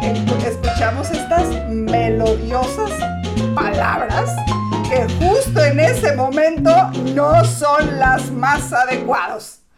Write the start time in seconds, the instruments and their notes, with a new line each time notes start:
0.01 upright bass G#2, snare
0.07 upright piano F5
0.14 snare
0.27 upright piano C#3 A#3 C4 G#4, snare
0.32 upright piano C#5
0.39 upright bass F2, snare, hi-hat pedal
0.46 upright piano C5
0.63 upright piano F5, kick, crash
0.76 upright bass F#2, brush sweep, kick, snare
0.81 upright piano D#5
1.04 upright piano E5
1.13 upright bass E2, upright piano F#5, kick, snare, hi-hat pedal
1.37 upright piano E3 A#3 C#4 F#4 D#5, kick, snare
1.50 upright bass C#2, kick, snare
1.55 upright piano E5
1.87 upright bass A#1, upright piano E3 A#3 C#4 F#4, brush sweep, kick, snare
2.25 upright bass C2, kick, snare, hi-hat pedal
2.50 upright piano C5
2.61 upright bass C#2, kick, snare, hi-hat pedal
2.65 upright piano C#5
2.86 snare
2.90 upright piano D#5
2.98 upright bass F2, upright piano F5, brush sweep, kick, snare
3.23 upright piano G#4, snare
3.35 upright bass A2, kick, snare, hi-hat pedal
3.40 upright piano C5
3.60 upright piano F3 A3 D#4 G#4 D#5, muted upright bass stroke
3.72 upright bass F2, kick, snare
3.78 upright piano F5
3.98 upright piano D#5, muted upright bass stroke
4.09 upright bass A#2, brush sweep, kick, snare
4.15 upright piano C#5
4.28 upright piano F5
4.38 upright piano G#5
4.46 upright bass G#2, kick, snare, hi-hat pedal
4.51 upright piano C6
4.71 upright piano F3 A3 D#4 G#4 A#5, snare
4.84 upright bass F2, upright piano G#5, hi-hat pedal, mid tom
4.89 upright piano A5
4.95 mid tom
5.08 snare
5.20 upright bass C3, brush sweep, kick, snare, crash
5.46 upright bass A#2
5.57 snare
5.81 upright piano F3 A#3 C4 C#4 G#4, snare
5.95 upright bass G#2, snare
6.32 brush sweep, snare
6.57 upright bass C#3
6.68 upright bass C3, snare
6.93 upright piano F3 A#3 C4 C#4 G#4, snare
7.06 snare
7.31 upright bass A#2
7.42 brush sweep, snare
7.79 upright bass D#3, upright piano F3 A#3 C4 C#4 G#4, snare
8.05 upright bass C#3
8.17 snare
8.54 upright bass C3, brush sweep, snare
8.90 upright piano F3 A#3 C4 C#4 G#4, snare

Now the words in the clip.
escuchamos estas melodiosas palabras que justo en ese momento no son las más adecuadas.